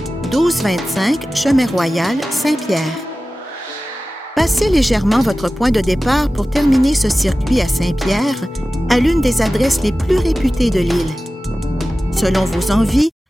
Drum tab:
HH |x-x---x-x-x-x-x-|x-x---x-x-x-x-x-|----------------|x-x-x-x-x-x-x-x-|
TB |---x--x---------|---x--x-------x-|----------------|---------x-x----|
SD |--o---o-ooo-----|--o---o-o------o|----------------|--o-----o-------|
BD |----------------|o-----o---------|----------------|o--o------------|

HH |x-x-x-x-x-x-x-x-|x-x-x-x-x-x-x-x-|x-x-x-x-x-x-x-x-|x-x-x-x-x-x-x-x-|
TB |--x--------x----|---------x-x----|--x--------x----|---------x-x----|
SD |--o-----o-o----o|--o-----o-------|--o-----o-o----o|--o-----o-------|
BD |---o------o---o-|o--o------------|---o------o---o-|o--o------------|

HH |x-x-x-x-x-x-x-x-|
TB |--x--------x----|
SD |--o-----o-o----o|
BD |---o------o---o-|